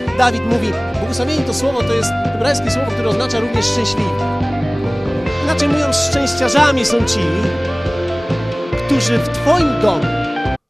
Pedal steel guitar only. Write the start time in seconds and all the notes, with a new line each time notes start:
Already playing: D5
0.08 C5
0.67 A#4
1.80 D5
2.03 F5
2.67 E5
2.90 D5
3.56 B4
5.26 C5
5.60 D5
5.71 E5
6.13 F5
6.45 D5
6.56 C5
6.90 D5
7.00 C5
8.73 C5
9.06 D5
9.61 E5
10.04 F5
10.36 G5